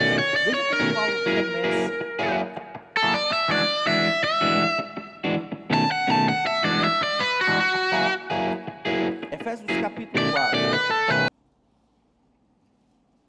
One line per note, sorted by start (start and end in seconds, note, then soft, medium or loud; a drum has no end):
0.00 0.18 B2 medium
0.00 0.18 D#3 medium
0.00 0.18 A3 medium
0.00 0.17 C#4 loud
0.00 0.16 D5 medium
0.18 0.35 C#5 medium
0.33 0.53 D5 medium
0.33 muted clean electric guitar stroke medium
0.52 0.71 C#5 medium
0.52 muted clean electric guitar stroke soft
0.73 2.35 A#4 medium
0.79 0.90 B2 medium
0.79 0.90 D#3 medium
0.79 0.90 A3 medium
0.79 0.89 C#4 medium
1.08 muted clean electric guitar stroke soft
1.26 1.38 F#3 medium
1.26 1.39 A#3 medium
1.26 1.39 E4 medium
1.26 1.39 G#4 medium
1.64 1.85 F#3 medium
1.64 1.85 A#3 medium
1.64 1.85 E4 medium
1.64 1.85 G#4 medium
2.01 muted clean electric guitar stroke soft
2.19 2.41 F#3 medium
2.19 2.41 A#3 medium
2.19 2.40 E4 loud
2.19 2.40 G#4 loud
2.57 muted clean electric guitar stroke soft
2.75 muted clean electric guitar stroke soft
2.97 3.13 A4 medium
3.02 3.13 F#3 medium
3.02 3.13 A#3 medium
3.02 3.12 E4 medium
3.02 3.12 G#4 medium
3.14 3.31 D5 medium
3.30 3.50 E5 medium
3.30 muted clean electric guitar stroke medium
3.48 3.61 E3 medium
3.48 3.61 G#3 medium
3.48 3.61 D4 loud
3.48 3.62 F#4 loud
3.48 3.87 D5 loud
3.86 4.07 E3 medium
3.86 4.07 G#3 medium
3.86 4.07 D4 medium
3.86 4.07 F#4 medium
3.86 4.23 E5 medium
4.23 4.78 E5 loud
4.23 muted clean electric guitar stroke soft
4.41 4.63 E3 medium
4.41 4.63 G#3 medium
4.41 4.63 D4 medium
4.41 4.62 F#4 loud
4.78 muted clean electric guitar stroke medium
4.97 muted clean electric guitar stroke medium
5.24 5.35 E3 medium
5.24 5.34 G#3 medium
5.24 5.34 D4 medium
5.24 5.34 F#4 medium
5.52 muted clean electric guitar stroke medium
5.70 5.83 B2 loud
5.70 5.83 D#3 medium
5.70 5.83 A3 medium
5.70 5.83 C#4 loud
5.70 5.91 A5 medium
5.91 6.10 F#5 medium
6.07 6.29 B2 medium
6.07 6.29 D#3 medium
6.07 6.29 A3 medium
6.07 6.29 C#4 medium
6.07 6.27 A5 medium
6.29 6.46 F#5 medium
6.45 6.64 E5 loud
6.45 muted clean electric guitar stroke soft
6.63 6.85 E3 medium
6.63 6.85 G#3 medium
6.63 6.85 D4 loud
6.63 6.85 F#4 loud
6.63 6.83 D5 medium
6.84 7.01 E5 medium
7.01 7.20 D5 medium
7.01 muted clean electric guitar stroke medium
7.19 7.38 B4 medium
7.19 muted clean electric guitar stroke soft
7.41 7.58 F#4 medium
7.47 7.57 E3 medium
7.47 7.57 G#3 medium
7.47 7.57 D4 medium
7.47 7.57 F#4 medium
7.61 8.13 F#4 loud
7.74 muted clean electric guitar stroke medium
7.92 8.05 F#3 medium
7.92 8.05 A#3 medium
7.92 8.05 E4 loud
7.92 8.06 G#4 medium
8.30 8.52 F#3 medium
8.30 8.52 A#3 medium
8.30 8.52 E4 medium
8.30 8.51 G#4 medium
8.68 muted clean electric guitar stroke soft
8.85 9.07 F#3 medium
8.85 9.07 A#3 medium
8.85 9.07 E4 loud
8.85 9.07 G#4 loud
9.23 muted clean electric guitar stroke medium
9.40 muted clean electric guitar stroke medium
9.69 9.79 F#3 medium
9.69 9.79 A#3 medium
9.69 9.79 E4 medium
9.69 9.79 G#4 medium
9.97 muted clean electric guitar stroke soft
10.14 10.27 B2 medium
10.14 10.28 D#3 medium
10.14 10.28 A3 medium
10.14 10.28 C#4 loud
10.14 10.35 D5 medium
10.37 10.54 F#5 medium
10.52 10.74 B2 medium
10.52 10.74 D#3 medium
10.52 10.74 A3 medium
10.52 10.74 C#4 medium
10.52 10.72 D5 medium
10.73 10.91 B4 medium
10.89 11.10 A4 medium
10.89 muted clean electric guitar stroke soft
11.08 11.28 B2 medium
11.08 11.28 D#3 medium
11.08 11.28 A3 medium
11.08 11.28 C#4 medium
11.08 11.28 B4 medium